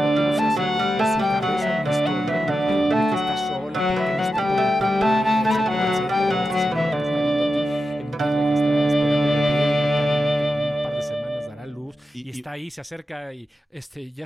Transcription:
0.00 3.12 D2 medium
0.00 0.15 D3 medium
0.00 0.37 D3 medium
0.00 0.40 D5 loud
0.16 0.56 G3 medium
0.35 0.56 A3 loud
0.35 0.57 A5 loud
0.56 0.76 F#3 medium
0.56 0.77 F#3 loud
0.56 1.02 F#5 loud
0.78 1.02 G3 medium
0.78 1.01 G3 medium
0.99 1.21 A3 loud
0.99 1.22 A3 medium
0.99 1.20 A5 loud
1.19 1.42 G3 medium
1.19 1.41 G5 loud
1.41 1.86 F#3 medium
1.41 1.49 F#3 medium
1.41 1.63 F#5 medium
1.47 1.55 G3 medium
1.54 1.85 F#3 loud
1.62 1.84 E5 medium
1.85 2.07 D3 medium
1.85 2.09 D3 medium
1.85 2.07 D5 medium
2.06 2.29 F#3 medium
2.06 2.27 F#3 medium
2.06 2.30 F#5 loud
2.27 2.47 E3 medium
2.27 2.33 E3 medium
2.27 2.40 F#3 medium
2.27 2.51 E5 medium
2.39 2.47 E3 medium
2.47 2.67 D3 medium
2.47 2.92 D3 medium
2.47 2.94 D5 medium
2.68 2.78 G3 medium
2.91 3.13 A3 medium
2.91 3.15 A3 medium
2.91 3.16 A5 medium
3.12 8.19 D2 medium
3.12 3.52 F#3 medium
3.12 3.55 F#3 medium
3.12 3.56 F#5 loud
3.75 3.97 F#3 loud
3.75 4.16 F#3 loud
3.75 3.97 F#5 loud
3.96 4.41 E3 medium
3.96 4.20 E5 medium
4.18 4.28 F#3 medium
4.18 4.33 F#5 loud
4.33 4.40 A5 medium
4.38 4.61 G3 loud
4.38 4.79 G3 medium
4.38 4.81 G5 loud
4.58 4.81 A3 loud
4.81 5.03 G3 medium
4.81 5.05 G3 medium
4.81 5.04 G5 loud
5.01 5.44 A3 loud
5.01 5.24 A3 loud
5.01 5.24 A5 loud
5.24 5.44 A3 loud
5.24 5.44 A5 loud
5.44 5.53 A3 medium
5.44 5.56 A3 loud
5.44 5.52 A5 loud
5.51 5.66 A3 medium
5.51 5.60 B5 medium
5.58 5.62 A3 medium
5.58 5.70 A5 loud
5.66 5.81 F#3 medium
5.66 6.06 F#3 medium
5.66 6.09 F#5 loud
5.81 5.86 G3 medium
5.87 6.09 F#3 medium
6.09 6.30 G3 loud
6.09 6.32 G3 medium
6.09 6.32 G5 loud
6.30 6.51 F#3 medium
6.30 6.49 F#3 medium
6.30 6.52 F#5 loud
6.50 6.72 F#3 medium
6.50 6.71 F#3 medium
6.50 6.72 F#5 medium
6.72 6.92 E3 medium
6.72 6.94 E5 medium
6.92 7.94 D3 medium
6.92 7.01 D3 medium
6.92 7.98 D5 loud
7.00 7.08 E3 medium
7.07 7.13 D3 medium
7.12 7.22 E3 medium
7.20 7.28 D3 medium
7.26 7.35 E3 medium
7.34 7.43 D3 medium
7.41 7.50 E3 medium
7.48 7.57 D3 medium
7.56 7.63 E3 medium
7.62 7.97 D3 medium
8.13 8.19 E3 medium
8.19 11.50 D2 medium
8.19 12.15 D3 loud
8.19 11.45 D3 loud
8.19 11.46 D5 loud

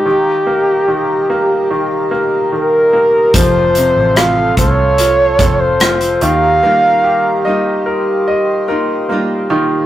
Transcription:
0.00 2.25 G4 medium
0.00 3.30 D#5 medium
0.00 3.30 A#5 medium
0.05 0.86 D#3 medium
0.05 3.31 G4 medium
0.05 9.85 F5 medium
0.47 1.28 A#3 soft
0.88 1.69 D#3 soft
1.30 2.10 A#3 medium
1.71 2.51 D#3 soft
2.11 2.92 A#3 medium
2.52 3.32 D#3 soft
2.52 3.37 A#4 medium
2.93 3.33 A#3 medium
3.34 3.92 F1 loud
3.34 4.16 F2 medium
3.34 4.16 C3 medium
3.34 4.15 F3 medium
3.34 6.18 F3 medium
3.34 4.15 A3 medium
3.34 4.17 C4 medium
3.34 4.18 F4 medium
3.34 6.19 A4 medium
3.34 4.19 C5 loud
3.34 6.19 C6 medium
3.34 kick loud
3.34 closed hi-hat medium
3.75 5.36 C3 soft
3.75 closed hi-hat medium
3.97 4.54 A1 medium
4.16 5.41 F3 soft
4.16 5.40 A3 medium
4.16 4.98 F4 medium
4.16 5.38 F4 medium
4.16 4.57 F5 medium
4.16 cross-stick medium
4.16 closed hi-hat medium
4.57 5.36 C2 medium
4.57 5.39 A4 medium
4.57 5.62 C#5 loud
4.57 kick medium
4.57 closed hi-hat medium
4.98 5.79 F4 soft
4.98 closed hi-hat medium
5.39 6.18 F1 loud
5.39 5.79 F3 soft
5.39 5.80 A3 soft
5.39 5.81 C4 soft
5.39 5.80 F4 soft
5.39 6.20 A4 medium
5.39 kick medium
5.39 closed hi-hat medium
5.60 6.24 C5 medium
5.80 6.22 F3 medium
5.80 6.22 A3 medium
5.80 6.22 C4 medium
5.80 6.20 F4 medium
5.80 cross-stick loud
5.80 closed hi-hat medium
6.01 closed hi-hat soft
6.21 6.60 D#2 medium
6.21 9.47 D#3 medium
6.21 6.63 A#3 soft
6.21 6.63 D#4 soft
6.21 6.63 F4 medium
6.21 9.85 G4 medium
6.21 9.85 D#5 medium
6.21 7.87 F5 loud
6.21 7.84 A#5 medium
6.21 closed hi-hat soft
6.63 7.45 D#3 medium
6.63 7.43 G3 medium
6.63 8.23 A#3 medium
6.63 7.45 A#3 medium
6.63 7.46 D#4 medium
6.63 7.47 F4 medium
7.04 8.64 G4 soft
7.45 8.68 G3 medium
7.45 8.69 A#3 medium
7.45 8.68 D#4 medium
7.45 8.67 F4 medium
7.45 8.26 D#5 medium
7.86 8.67 A#4 medium
7.86 9.85 C6 medium
8.28 9.85 D#5 medium
8.68 9.10 A#3 soft
8.68 9.10 D#4 medium
8.68 9.09 F4 medium
8.68 9.85 A#4 medium
9.09 9.51 G3 medium
9.09 9.85 A#3 soft
9.09 9.51 A#3 medium
9.09 9.50 D#4 medium
9.09 9.48 F4 medium
9.50 9.85 D#3 medium
9.50 9.85 A#3 soft
9.50 9.85 D#4 medium
9.50 9.85 F4 medium

